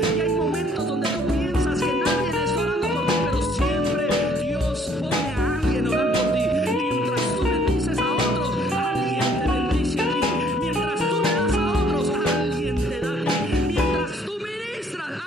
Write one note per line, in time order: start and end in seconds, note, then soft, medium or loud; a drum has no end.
0.00 0.37 A1 medium
0.00 0.14 G3 medium
0.00 0.14 B3 medium
0.00 0.15 C#4 medium
0.00 0.15 E4 medium
0.00 0.52 A4 medium
0.00 snare loud
0.00 closed hi-hat medium
0.26 0.50 A5 medium
0.26 closed hi-hat medium
0.41 0.63 E2 medium
0.52 1.01 G4 medium
0.52 0.76 G5 medium
0.52 closed hi-hat medium
0.67 closed hi-hat soft
0.78 1.13 A2 loud
0.78 1.01 F#5 medium
0.78 closed hi-hat medium
1.03 1.19 E5 medium
1.03 snare loud
1.03 closed hi-hat medium
1.17 1.51 C#2 medium
1.17 1.36 D5 medium
1.17 closed hi-hat soft
1.27 1.44 G3 medium
1.27 1.45 B3 medium
1.27 1.45 C#4 medium
1.27 1.46 E4 loud
1.27 kick medium
1.27 closed hi-hat medium
1.37 1.53 C#5 medium
1.54 1.89 E1 medium
1.54 2.19 G#3 medium
1.54 2.19 B3 medium
1.54 2.20 D4 medium
1.54 2.20 F#4 loud
1.54 kick loud
1.54 closed hi-hat medium
1.80 2.33 B4 medium
1.80 closed hi-hat medium
1.94 muted fingered electric bass stroke soft
2.05 2.41 E1 loud
2.05 2.21 E3 medium
2.05 2.22 B3 medium
2.05 2.22 D4 medium
2.05 2.22 G#4 medium
2.05 snare loud
2.05 closed hi-hat medium
2.18 closed hi-hat soft
2.31 2.56 A#4 loud
2.31 closed hi-hat medium
2.44 2.68 B1 medium
2.44 closed hi-hat soft
2.57 2.81 G#4 medium
2.57 closed hi-hat medium
2.82 3.17 E2 loud
2.82 3.61 B4 loud
2.82 closed hi-hat medium
2.95 closed hi-hat soft
3.07 3.23 E3 medium
3.07 3.24 B3 medium
3.07 3.24 D4 medium
3.07 3.24 G#4 medium
3.07 snare loud
3.07 closed hi-hat medium
3.21 3.55 G#1 medium
3.32 3.49 G#3 medium
3.32 3.49 B3 medium
3.32 3.49 D4 medium
3.32 3.50 G#4 medium
3.32 kick medium
3.32 closed hi-hat medium
3.58 3.93 E1 medium
3.58 4.23 G#3 medium
3.58 4.24 B3 medium
3.58 4.24 D4 medium
3.58 4.24 F#4 medium
3.58 4.57 D5 loud
3.58 kick loud
3.58 closed hi-hat medium
3.84 snare soft
3.84 closed hi-hat medium
3.98 muted fingered electric bass stroke soft
3.98 closed hi-hat soft
4.09 4.44 E1 medium
4.09 4.25 E3 medium
4.09 4.25 B3 medium
4.09 4.26 D4 medium
4.09 4.26 G#4 medium
4.09 snare loud
4.09 closed hi-hat medium
4.35 closed hi-hat medium
4.49 4.72 B1 medium
4.57 5.09 C#5 loud
4.61 kick medium
4.61 closed hi-hat medium
4.74 closed hi-hat soft
4.86 5.21 E2 loud
4.86 closed hi-hat medium
5.11 5.27 E3 medium
5.11 5.27 B3 medium
5.11 5.28 D4 loud
5.11 5.28 G#4 loud
5.11 snare loud
5.11 closed hi-hat medium
5.25 5.59 G#1 medium
5.25 closed hi-hat soft
5.36 5.53 G#3 medium
5.36 5.54 B3 medium
5.36 5.54 D4 medium
5.36 5.54 F#4 loud
5.36 kick medium
5.36 open hi-hat medium
5.63 5.98 B1 medium
5.63 6.28 A3 medium
5.63 6.28 C#4 medium
5.63 6.28 D#4 medium
5.63 6.28 F#4 loud
5.63 kick loud
5.63 closed hi-hat medium
5.89 6.67 D#5 loud
5.89 closed hi-hat medium
6.02 muted fingered electric bass stroke soft
6.14 6.49 B1 medium
6.14 6.29 B2 medium
6.14 6.30 F#3 medium
6.14 6.30 A3 medium
6.14 6.30 D#4 medium
6.14 snare loud
6.14 closed hi-hat loud
6.27 closed hi-hat soft
6.39 closed hi-hat medium
6.52 6.75 F#2 medium
6.52 closed hi-hat soft
6.65 7.45 B4 medium
6.65 closed hi-hat medium
6.90 7.25 B2 loud
6.90 closed hi-hat medium
7.05 closed hi-hat soft
7.16 7.32 B2 medium
7.16 7.32 F#3 medium
7.16 7.32 A3 loud
7.16 7.32 D#4 medium
7.16 snare loud
7.16 closed hi-hat medium
7.29 7.63 D#2 medium
7.41 7.58 A3 medium
7.41 7.58 C#4 medium
7.41 7.58 D#4 medium
7.41 7.58 F#4 medium
7.41 kick medium
7.41 closed hi-hat medium
7.45 7.67 A#4 medium
7.65 8.02 B1 medium
7.65 8.31 A3 medium
7.65 8.31 C#4 medium
7.65 8.32 D#4 medium
7.65 8.32 F#4 medium
7.65 kick loud
7.65 closed hi-hat medium
7.93 closed hi-hat medium
7.98 8.71 B4 loud
8.07 closed hi-hat soft
8.18 8.52 B1 medium
8.18 8.34 B2 medium
8.18 8.34 F#3 medium
8.18 8.34 A3 medium
8.18 8.34 D#4 medium
8.18 snare loud
8.18 closed hi-hat medium
8.44 closed hi-hat medium
8.57 8.79 F#2 medium
8.69 9.48 G4 medium
8.69 closed hi-hat medium
8.83 closed hi-hat soft
8.95 9.29 B2 loud
8.95 closed hi-hat medium
9.19 9.35 B2 medium
9.19 9.35 F#3 medium
9.19 9.36 A3 medium
9.19 9.36 D#4 medium
9.19 snare loud
9.19 closed hi-hat medium
9.33 9.67 D#2 medium
9.33 closed hi-hat soft
9.44 9.61 A3 medium
9.44 9.61 C#4 medium
9.44 9.61 D#4 medium
9.44 9.62 F#4 medium
9.44 kick medium
9.44 closed hi-hat medium
9.48 9.71 F#4 medium
9.68 10.06 E2 medium
9.68 10.34 G#3 medium
9.68 10.35 B3 medium
9.68 10.35 D4 medium
9.68 10.35 F#4 medium
9.68 kick loud
9.68 closed hi-hat medium
9.96 10.75 B4 loud
9.96 snare soft
9.96 closed hi-hat medium
10.10 muted fingered electric bass stroke soft
10.22 10.56 E2 medium
10.22 10.37 E3 medium
10.22 10.38 B3 medium
10.22 10.38 D4 medium
10.22 10.38 G#4 medium
10.22 snare loud
10.22 closed hi-hat medium
10.35 closed hi-hat soft
10.47 closed hi-hat medium
10.60 10.84 B1 medium
10.60 closed hi-hat soft
10.73 10.98 G#4 loud
10.73 closed hi-hat medium
10.99 11.33 E3 loud
10.99 11.52 A#4 loud
10.99 closed hi-hat medium
11.12 closed hi-hat soft
11.23 11.39 E3 medium
11.23 11.39 B3 medium
11.23 11.39 D4 medium
11.23 11.39 G#4 medium
11.23 snare loud
11.23 closed hi-hat loud
11.38 11.71 G#2 medium
11.47 11.64 G#3 medium
11.47 11.65 B3 medium
11.47 11.65 D4 medium
11.47 11.66 F#4 medium
11.47 kick medium
11.47 snare soft
11.47 closed hi-hat medium
11.53 13.51 G#4 medium
11.74 12.09 E2 medium
11.74 12.39 G#3 medium
11.74 12.39 B3 medium
11.74 12.39 D4 medium
11.74 12.39 F#4 medium
11.74 kick medium
11.74 closed hi-hat medium
12.00 closed hi-hat medium
12.13 muted fingered electric bass stroke soft
12.13 closed hi-hat soft
12.25 12.60 E2 medium
12.25 12.41 E3 medium
12.25 12.41 B3 medium
12.25 12.41 D4 medium
12.25 12.41 G#4 medium
12.25 snare loud
12.25 closed hi-hat medium
12.51 closed hi-hat medium
12.64 12.87 B1 medium
12.77 kick medium
12.77 closed hi-hat medium
12.90 closed hi-hat soft
13.02 13.36 E3 loud
13.02 closed hi-hat medium
13.26 13.42 E3 medium
13.26 13.42 B3 medium
13.26 13.42 D4 medium
13.26 13.43 G#4 loud
13.26 snare loud
13.26 closed hi-hat medium
13.40 13.74 G#2 medium
13.40 closed hi-hat soft
13.50 13.67 G#3 medium
13.50 13.68 B3 medium
13.50 13.68 D4 medium
13.50 13.69 F#4 medium
13.50 kick medium
13.50 snare soft
13.50 open hi-hat medium
13.75 14.01 E2 medium
13.75 13.98 E3 medium
13.75 14.00 G#3 medium
13.75 14.00 B3 medium
13.75 13.98 B3 medium
13.75 14.00 D4 medium
13.75 13.98 D4 medium
13.75 14.00 F#4 medium
13.75 13.99 G#4 medium
13.75 kick medium
13.75 splash medium
13.79 14.02 B4 medium